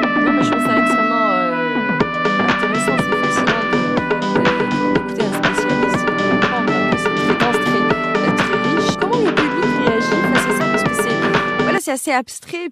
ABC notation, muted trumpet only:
X:1
M:4/4
L:1/8
Q:"Swing 16ths" 1/4=122
K:Em
V:1 name="Muted trumpet"
d e4- e B2 | d3 e d2 d2 | B B4 z B2 | d3 e d2 d2 |
e d4 z B2 | c3 e d2 d2 |]